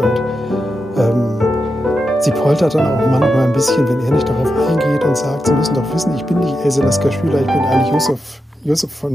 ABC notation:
X:1
M:3/4
L:1/16
Q:1/4=132
K:G
V:1 name="Grand piano"
B12 | A4 B c d2 d4 | e2 A2 ^c3 A B4 | A3 G A B c2 B4 |
A12 | d6 g a g2 a b |]
V:2 name="Grand piano"
[D,,,D,,]4 [G,DG]4 [G,DG]4 | [D,,,D,,]4 [A,DF]4 [A,DF]4 | [^C,,,^C,,]4 [A,E]4 [A,E]4 | [D,,,D,,]4 [A,DF]4 [A,DF]4 |
[A,,,A,,]4 [A,DF]4 [A,DF]4 | [G,,,G,,]4 [B,DG]4 [B,DG]4 |]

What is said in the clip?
Und ähm, sie poltert dann auch manchmal ein bisschen, wenn er nicht darauf eingeht und sagt, Sie müssen doch wissen, ich bin nicht Else Lasker Schüler, ich bin eigentlich Yusuf, Yusuf von